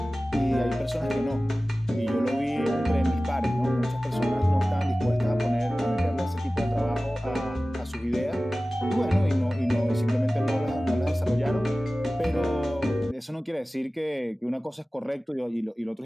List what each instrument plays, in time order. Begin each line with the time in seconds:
Already playing: upright bass D2
0.12 vibraphone G5, high bongo, high conga, high timbale, maracas
0.32 upright bass A#1, vibraphone F5, high bongo, low bongo, high conga, high timbale, low timbale, claves, maracas
0.51 grand piano A#3 F4 C5, high bongo, high conga, maracas
0.71 vibraphone D#5, high bongo, high conga, high timbale, maracas
0.91 high conga, high timbale, maracas
1.01 grand piano C4 C#4 G#4
1.10 grand piano C4 C#4 G#4, high bongo, high conga, high timbale, low timbale, claves, maracas
1.30 upright bass A1, high bongo, high conga, maracas
1.49 high bongo, high conga, high timbale, maracas
1.69 high bongo, high conga, high timbale, claves, maracas
1.88 upright bass G#1, vibraphone C#5, high bongo, low bongo, high conga, low timbale, maracas
2.07 grand piano B3 C#4 G4, high bongo, high conga, high timbale, maracas
2.26 vibraphone F5, high bongo, high conga, high timbale, claves, maracas
2.46 vibraphone G5, high conga, maracas
2.56 grand piano A#3 C4 G4
2.66 grand piano A#3 C4 G4, vibraphone F5, high bongo, high conga, high timbale, low timbale, maracas
2.85 upright bass D#2, vibraphone G5, high bongo, high conga, low conga, high timbale, claves, maracas
3.04 vibraphone G5, high bongo, high conga, low conga, maracas
3.25 vibraphone G#5, high bongo, high conga, high timbale, maracas
3.44 upright bass B1, high bongo, low bongo, high conga, high timbale, low timbale, claves, maracas
3.63 grand piano A#3 C4 G4, high bongo, high conga, maracas
3.83 vibraphone A5, high bongo, high conga, high timbale, maracas
4.03 high conga, high timbale, maracas
4.12 grand piano A3 D#4 F4
4.22 grand piano A3 D#4 G#4, vibraphone G#5, high bongo, high conga, high timbale, low timbale, claves, maracas
4.42 upright bass F#2, high bongo, high conga, maracas
4.61 vibraphone F#5, high bongo, high conga, high timbale, maracas
4.77 vibraphone F5, high bongo, high conga, claves
4.81 vibraphone F#5, high timbale
5.00 upright bass A#1, vibraphone D#5, high bongo, low bongo, high conga, low timbale, maracas
5.20 grand piano A3 D#4 F4, high bongo, high conga, high timbale, maracas
5.40 vibraphone F5, high bongo, high conga, high timbale, claves, maracas
5.59 vibraphone G5, high conga, maracas
5.69 grand piano C4 D4 A4
5.78 grand piano C4 D4 A4, vibraphone F5, high bongo, high conga, high timbale, low timbale, maracas
5.98 upright bass F2, high bongo, high conga, low conga, high timbale, claves, maracas
6.18 vibraphone A5, high bongo, high conga, low conga, maracas
6.37 vibraphone G5, high bongo, high conga, high timbale, maracas
6.57 upright bass A1, vibraphone F5, high bongo, low bongo, high conga, high timbale, low timbale, claves, maracas
6.75 grand piano C4 D4 A4, high bongo, high conga, maracas
6.96 vibraphone E5, high bongo, high timbale, maracas
7.16 high conga, high timbale, maracas
7.24 grand piano C4 G4 B4
7.34 grand piano C4 G4 B4, high bongo, high conga, high timbale, low timbale, claves, maracas
7.55 upright bass D2, high bongo, high conga, maracas
7.74 high bongo, high conga, high timbale, maracas
7.94 high bongo, high conga, high timbale, claves
8.13 upright bass G1, vibraphone D5, high bongo, low bongo, high conga, low timbale, maracas
8.32 grand piano C4 F#4 A4, high bongo, high conga, high timbale, maracas
8.52 vibraphone F#5, high bongo, high conga, high timbale, claves, maracas
8.65 vibraphone F#5
8.71 vibraphone G5, high conga, maracas
8.81 grand piano B3 F#4 A4
8.91 grand piano B3 F#4 A4, high bongo, high conga, high timbale, low timbale, maracas
9.10 upright bass G2, vibraphone D5, high bongo, high conga, low conga, high timbale, claves, maracas
9.30 high bongo, high conga, maracas
9.50 vibraphone E5, high bongo, high conga, high timbale
9.62 vibraphone D5
9.69 upright bass A2, vibraphone C#5, high bongo, low bongo, high conga, high timbale, low timbale, claves, maracas
9.78 vibraphone D5
9.88 grand piano B3 F#4 A4, high bongo, high conga, maracas
10.09 vibraphone D#5, high bongo, high timbale, maracas
10.28 vibraphone F5, high conga, high timbale, maracas
10.37 grand piano C4 D#4 G4
10.47 grand piano C4 D#4 A4, vibraphone G5, high bongo, high conga, high timbale, low timbale, claves, maracas
10.68 upright bass F2, vibraphone F5, high bongo, high conga, high timbale, maracas
10.87 vibraphone D#5, high bongo, low timbale, maracas
11.07 high bongo, high conga, high timbale, claves, maracas
11.26 upright bass A#1, high bongo, low bongo, high conga, low timbale, maracas
11.44 grand piano A3 D#4 G4, high bongo, high conga, low timbale, maracas
11.64 grand piano C4 D4 A4, high bongo, high timbale, claves, maracas
11.86 vibraphone C5, high conga, maracas
12.05 vibraphone F5, high bongo, high conga, high timbale, low timbale, maracas
12.23 upright bass D2, vibraphone D5, high bongo, high conga, low conga, high timbale, claves, maracas
12.33 grand piano C4 D4 F4
12.44 high bongo, high conga, maracas
12.63 high bongo, high conga, high timbale, maracas
12.81 upright bass G#1, grand piano C4 D4 G4, vibraphone A#4, high bongo, low bongo, high conga, high timbale, low timbale, claves, maracas
13.02 high bongo, high conga, maracas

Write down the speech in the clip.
Y hay personas que no. Y yo lo vi entre mis pares, ¿no? Muchas personas no estaban dispuestas a poner, a meterle ese tipo de trabajo a, a sus ideas. Y bueno, y, no, y, no, y simplemente no las, no las desarrollaron. Pero eso no quiere decir que, una cosa es correcto y, y, lo, y, otro